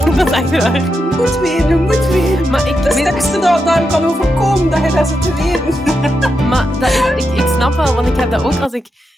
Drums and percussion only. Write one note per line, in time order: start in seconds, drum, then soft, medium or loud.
0.13 kick loud
0.13 shaker soft
0.27 cross-stick medium
0.27 shaker soft
0.45 high conga medium
0.45 shaker soft
0.60 shaker medium
0.79 shaker soft
0.94 shaker soft
1.12 high conga medium
1.12 shaker soft
1.26 kick medium
1.26 low conga medium
1.26 shaker medium
1.46 shaker soft
1.59 kick loud
1.59 shaker soft
1.93 shaker medium
2.12 shaker soft
2.26 shaker soft
2.44 shaker soft
2.58 low conga medium
2.58 shaker medium
2.77 kick medium
2.77 shaker soft
2.91 cross-stick medium
2.91 shaker soft
3.10 high conga medium
3.10 shaker soft
3.24 shaker medium
3.43 shaker soft
3.57 shaker soft
3.76 high conga medium
3.90 low conga medium
3.90 shaker medium
4.09 shaker soft
4.23 kick loud
4.23 shaker soft
4.56 kick soft
4.56 shaker medium
4.76 shaker soft
4.89 shaker soft
5.08 shaker soft
5.22 low conga medium
5.22 shaker medium
5.41 kick loud
5.41 shaker soft
5.55 cross-stick medium
5.55 shaker soft
5.72 high conga medium
5.72 shaker soft
5.89 shaker medium
6.08 shaker soft
6.22 shaker soft
6.39 high conga medium
6.53 kick medium
6.53 low conga medium
6.53 shaker medium
6.74 shaker soft
6.87 kick loud
6.87 shaker soft
7.20 shaker medium
7.40 shaker soft
7.53 shaker soft
7.72 shaker soft
7.84 low conga medium
7.84 shaker medium
8.04 kick medium
8.04 shaker soft
8.19 cross-stick medium
8.19 shaker soft
8.37 high conga medium
8.37 shaker soft
8.52 shaker medium